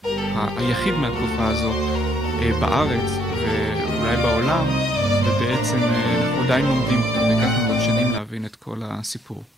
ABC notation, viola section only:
X:1
M:3/4
L:1/8
Q:1/4=110
K:Gm
V:1 name="Viola section"
G2 F2 ^F2 | ^F4 A2 | G2 F2 E2 | B,2 D2 D2 |
C C C C C C |]